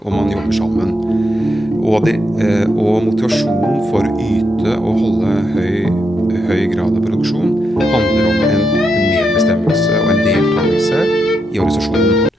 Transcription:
0.11 felt piano D2
0.44 felt piano A2
0.75 felt piano F3
1.08 felt piano A2
1.40 felt piano D3
1.71 felt piano F3
2.03 felt piano A1
2.34 felt piano A2
2.67 felt piano F3
2.98 felt piano A2
3.31 felt piano D3 D5
3.47 felt piano F5
3.63 felt piano F3 G5
3.95 felt piano D2
4.27 felt piano A2
4.58 felt piano F3
4.91 felt piano A2
5.22 felt piano D3
5.54 felt piano F3
5.85 felt piano F2
6.17 felt piano A2
6.49 felt piano F3
6.80 felt piano A2
7.12 felt piano D3
7.44 felt piano F3
7.76 felt piano D2
7.81 lead electric guitar C5
8.08 felt piano A2
8.40 felt piano D3, lead electric guitar D5
8.72 felt piano F3, lead electric guitar E5
9.24 lead electric guitar D5
9.36 felt piano A3, lead electric guitar D5
9.67 felt piano A1, lead electric guitar D5
10.00 felt piano A2
10.32 felt piano D3, lead electric guitar G4
10.58 lead electric guitar A#4
10.63 felt piano F3, lead electric guitar A4
11.60 felt piano D2
11.92 felt piano A2, lead electric guitar A#4
12.23 felt piano D3, lead electric guitar C5

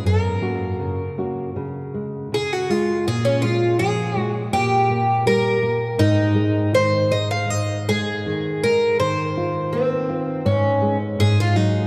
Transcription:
0.05 nylon-string guitar F#2, twelve-string acoustic guitar A#4
0.41 nylon-string guitar A#3 C#4 F#4
0.80 nylon-string guitar C#3
1.18 nylon-string guitar A#3 C#4 F#4
1.56 nylon-string guitar C#3
1.94 nylon-string guitar G#3
2.32 nylon-string guitar C#3, twelve-string acoustic guitar G#4
2.53 twelve-string acoustic guitar F#4
2.70 nylon-string guitar G#3, twelve-string acoustic guitar F4
3.07 nylon-string guitar A#2, twelve-string acoustic guitar G#4
3.25 twelve-string acoustic guitar C#4
3.42 nylon-string guitar G#3, twelve-string acoustic guitar F4
3.79 nylon-string guitar F3, twelve-string acoustic guitar G#4
4.16 nylon-string guitar G#3, twelve-string acoustic guitar F#4
4.53 nylon-string guitar A#2, twelve-string acoustic guitar G4
4.90 nylon-string guitar A#3
5.26 nylon-string guitar G3, twelve-string acoustic guitar A#4
5.63 nylon-string guitar A#3
5.98 nylon-string guitar G#2, twelve-string acoustic guitar D#4
6.35 nylon-string guitar G#3
6.73 nylon-string guitar D#3, twelve-string acoustic guitar C5
7.11 nylon-string guitar G#3, twelve-string acoustic guitar D#5
7.31 twelve-string acoustic guitar F5
7.49 nylon-string guitar G#2, twelve-string acoustic guitar D#5
7.88 nylon-string guitar G#3, twelve-string acoustic guitar G#4
8.26 nylon-string guitar D#3
8.63 nylon-string guitar G#3, twelve-string acoustic guitar A#4
9.00 nylon-string guitar D#3, twelve-string acoustic guitar C5
9.37 nylon-string guitar F4
9.73 nylon-string guitar A#3, twelve-string acoustic guitar C4
10.09 nylon-string guitar F4
10.45 nylon-string guitar G#2, twelve-string acoustic guitar C#4
10.82 nylon-string guitar G#3
11.19 nylon-string guitar G#2, twelve-string acoustic guitar G#4
11.40 twelve-string acoustic guitar F4
11.55 nylon-string guitar F#3, twelve-string acoustic guitar D#4

